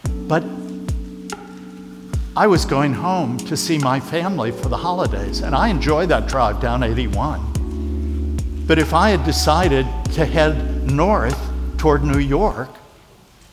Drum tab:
HH |x-xx-x|x-xx-x|x-xx-x|x-xx-x|
SD |---r--|---r--|---r--|---r--|
BD |o-o--o|o----o|o-o--o|o-o--o|

HH |x-xx-x|
SD |---r--|
BD |o-o--o|